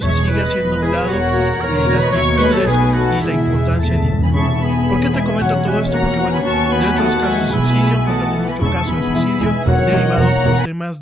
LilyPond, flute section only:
\new Staff \with { instrumentName = "Flute section" } { \time 2/4 \key e \major \tempo 4 = 113 e''8 dis''4 b'8 | ais'4 cis''8. dis''16 | e''8 dis''16 cis''16 b'8 a'8 | gis'4 e''8. gis''16 |
a''8 gis''4 e''8 | cis''8 e''8 fis''8. gis''16 | a''8 gis''8 fis''8 e''8 | gis''4 fis''8. gis''16 |
a''8 gis''4 e''8 | cis''4 fis''8. gis''16 | }